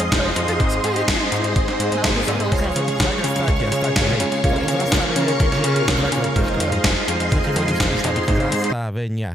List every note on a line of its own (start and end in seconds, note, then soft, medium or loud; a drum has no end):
0.00 0.10 F2 medium
0.00 4.40 G#4 medium
0.00 2.48 D#5 medium
0.00 0.56 F5 medium
0.00 2.48 C6 medium
0.12 0.32 F1 medium
0.12 0.30 G#3 medium
0.12 0.30 D#4 medium
0.12 0.30 F4 medium
0.12 0.30 C5 loud
0.12 kick loud
0.12 snare loud
0.12 closed hi-hat soft
0.24 closed hi-hat soft
0.36 0.46 F2 loud
0.36 0.57 G#2 medium
0.36 0.57 G#3 medium
0.36 0.57 D#4 medium
0.36 0.57 F4 medium
0.36 0.57 C5 medium
0.36 closed hi-hat medium
0.48 0.58 F2 medium
0.48 closed hi-hat soft
0.60 0.80 G#1 medium
0.60 0.93 G#2 medium
0.60 0.93 G#3 medium
0.60 0.93 C4 medium
0.60 0.93 D#4 medium
0.60 2.50 C5 medium
0.60 0.93 C5 loud
0.60 kick loud
0.60 closed hi-hat soft
0.72 closed hi-hat soft
0.84 1.04 G#2 medium
0.84 closed hi-hat medium
0.96 1.29 G#2 medium
0.96 1.29 G#3 medium
0.96 1.29 C4 medium
0.96 1.29 D#4 medium
0.96 1.29 C5 medium
0.96 closed hi-hat soft
1.08 1.18 G#1 loud
1.08 kick loud
1.08 snare loud
1.08 closed hi-hat soft
1.20 closed hi-hat soft
1.32 1.65 G#2 medium
1.32 1.42 G#2 loud
1.32 1.65 G#3 medium
1.32 1.65 C4 medium
1.32 1.65 D#4 medium
1.32 1.65 C5 medium
1.32 closed hi-hat medium
1.44 1.54 G#2 medium
1.44 closed hi-hat soft
1.56 1.66 G#1 medium
1.56 kick loud
1.56 closed hi-hat soft
1.68 2.01 G#2 medium
1.68 2.01 G#3 medium
1.68 2.01 C4 medium
1.68 2.01 D#4 medium
1.68 2.01 C5 medium
1.68 snare soft
1.68 closed hi-hat soft
1.80 1.90 G#2 loud
1.80 closed hi-hat medium
1.92 2.02 G#2 medium
1.92 closed hi-hat soft
2.04 2.24 G#1 loud
2.04 2.13 G#2 medium
2.04 2.13 G#3 medium
2.04 2.13 C4 medium
2.04 2.13 D#4 medium
2.04 2.13 D#5 medium
2.04 kick loud
2.04 snare loud
2.04 closed hi-hat soft
2.16 2.49 G#2 medium
2.16 2.49 G#3 medium
2.16 2.49 C4 medium
2.16 2.49 D#4 medium
2.16 2.49 A#4 medium
2.16 closed hi-hat soft
2.28 2.38 G#2 loud
2.28 closed hi-hat medium
2.40 2.50 G#2 medium
2.40 closed hi-hat soft
2.52 2.72 C#2 medium
2.52 2.85 C#3 medium
2.52 2.85 G#3 medium
2.52 2.85 C#4 medium
2.52 2.85 F4 medium
2.52 2.85 C#5 loud
2.52 6.32 C#5 medium
2.52 8.24 F5 medium
2.52 4.42 C#6 medium
2.52 kick loud
2.52 closed hi-hat soft
2.64 closed hi-hat soft
2.76 2.96 C#3 medium
2.76 closed hi-hat medium
2.88 3.21 C#3 medium
2.88 3.21 G#3 medium
2.88 3.21 C#4 medium
2.88 3.21 F4 medium
2.88 3.21 C#5 medium
2.88 closed hi-hat soft
3.00 3.10 C#2 loud
3.00 kick loud
3.00 snare loud
3.00 closed hi-hat soft
3.12 closed hi-hat soft
3.24 3.57 C#3 medium
3.24 3.34 C#3 medium
3.24 3.57 G#3 medium
3.24 3.57 C#4 medium
3.24 3.57 F4 medium
3.24 3.57 C#5 medium
3.24 closed hi-hat medium
3.36 3.46 C#3 medium
3.36 closed hi-hat soft
3.48 3.58 C#2 loud
3.48 kick loud
3.48 closed hi-hat soft
3.60 3.93 C#3 medium
3.60 3.93 G#3 medium
3.60 3.93 C#4 medium
3.60 3.93 F4 medium
3.60 3.93 C#5 loud
3.60 closed hi-hat soft
3.72 3.82 C#3 loud
3.72 closed hi-hat medium
3.84 3.94 C#3 medium
3.84 closed hi-hat soft
3.96 4.16 C#2 medium
3.96 4.14 C#3 medium
3.96 4.14 G#3 medium
3.96 4.14 C#4 medium
3.96 4.14 F4 medium
3.96 4.14 C#5 medium
3.96 kick loud
3.96 snare loud
3.96 closed hi-hat soft
4.08 closed hi-hat soft
4.20 4.30 C#3 loud
4.20 4.41 G#3 medium
4.20 4.41 C#4 medium
4.20 4.41 F4 medium
4.20 4.41 C#5 medium
4.20 closed hi-hat medium
4.32 4.42 C#3 medium
4.32 closed hi-hat soft
4.44 4.64 C#2 loud
4.44 4.77 C#3 medium
4.44 4.77 A#3 medium
4.44 4.77 C#4 medium
4.44 4.77 F4 medium
4.44 6.34 A#4 medium
4.44 4.77 C#5 loud
4.44 6.34 C#6 medium
4.44 kick loud
4.44 closed hi-hat soft
4.56 closed hi-hat soft
4.68 4.88 C#3 medium
4.68 closed hi-hat medium
4.80 5.13 C#3 medium
4.80 5.13 A#3 medium
4.80 5.13 C#4 medium
4.80 5.13 F4 medium
4.80 5.13 C#5 medium
4.80 closed hi-hat soft
4.92 5.02 C#2 loud
4.92 kick loud
4.92 snare loud
4.92 closed hi-hat soft
5.04 closed hi-hat soft
5.16 5.49 C#3 medium
5.16 5.26 C#3 loud
5.16 5.49 A#3 medium
5.16 5.49 C#4 medium
5.16 5.49 F4 medium
5.16 5.49 C#5 medium
5.16 closed hi-hat medium
5.28 5.38 C#3 medium
5.28 closed hi-hat medium
5.40 5.50 C#2 loud
5.40 kick loud
5.40 closed hi-hat soft
5.52 5.85 C#3 medium
5.52 5.85 A#3 medium
5.52 5.85 C#4 medium
5.52 5.85 F4 medium
5.52 5.85 C#5 loud
5.52 snare soft
5.52 closed hi-hat soft
5.64 5.74 C#3 loud
5.64 closed hi-hat medium
5.76 5.86 C#3 medium
5.76 closed hi-hat medium
5.88 6.08 C#2 medium
5.88 6.06 C#3 medium
5.88 6.06 A#3 medium
5.88 6.06 C#4 medium
5.88 6.06 F4 medium
5.88 6.06 C#5 medium
5.88 kick loud
5.88 snare loud
5.88 closed hi-hat soft
6.00 closed hi-hat soft
6.12 6.22 C#3 loud
6.12 6.33 A#3 medium
6.12 6.33 C#4 medium
6.12 6.33 F4 medium
6.12 6.33 C#5 medium
6.12 closed hi-hat medium
6.24 6.34 C#3 medium
6.24 closed hi-hat soft
6.36 6.56 F1 medium
6.36 6.69 G#3 medium
6.36 6.69 D#4 medium
6.36 6.69 F4 medium
6.36 8.26 G#4 medium
6.36 6.69 C5 loud
6.36 8.26 D#5 medium
6.36 8.73 C6 medium
6.36 kick loud
6.36 closed hi-hat medium
6.48 closed hi-hat soft
6.60 6.80 F2 medium
6.60 closed hi-hat medium
6.72 7.05 G#3 medium
6.72 7.05 D#4 medium
6.72 7.05 F4 medium
6.72 7.05 C5 medium
6.72 closed hi-hat medium
6.84 6.94 F1 loud
6.84 kick loud
6.84 snare loud
6.84 closed hi-hat medium
6.96 closed hi-hat soft
7.08 7.18 F2 loud
7.08 7.41 G#3 medium
7.08 7.41 D#4 medium
7.08 7.41 F4 medium
7.08 7.41 C5 medium
7.08 closed hi-hat medium
7.20 7.30 F2 medium
7.20 closed hi-hat medium
7.32 7.42 F1 loud
7.32 kick loud
7.32 closed hi-hat medium
7.44 7.77 G#3 medium
7.44 7.77 D#4 medium
7.44 7.77 F4 medium
7.44 7.77 C5 medium
7.44 closed hi-hat soft
7.56 7.66 F2 loud
7.56 closed hi-hat medium
7.68 7.78 F2 medium
7.68 closed hi-hat medium
7.80 8.00 F1 medium
7.80 7.98 G#3 medium
7.80 7.98 D#4 medium
7.80 7.98 F4 medium
7.80 7.98 C5 loud
7.80 kick loud
7.80 snare loud
7.80 closed hi-hat medium
7.92 closed hi-hat soft
8.04 8.14 F2 loud
8.04 8.25 G#2 medium
8.04 8.25 G#3 medium
8.04 8.25 D#4 medium
8.04 8.25 F4 medium
8.04 8.25 C5 medium
8.04 closed hi-hat medium
8.16 8.26 F2 medium
8.16 closed hi-hat medium
8.28 8.48 G#1 medium
8.28 8.61 G#2 medium
8.28 8.61 G#3 medium
8.28 8.61 C4 medium
8.28 8.61 D#4 medium
8.28 8.73 G#4 medium
8.28 8.61 C5 loud
8.28 8.73 C5 medium
8.28 8.73 D#5 medium
8.28 kick loud
8.28 closed hi-hat medium
8.40 closed hi-hat soft
8.52 8.72 G#2 medium
8.52 closed hi-hat medium
8.64 8.73 G#2 medium
8.64 8.73 G#3 medium
8.64 8.73 C4 medium
8.64 8.73 D#4 medium
8.64 8.73 C5 medium
8.64 closed hi-hat medium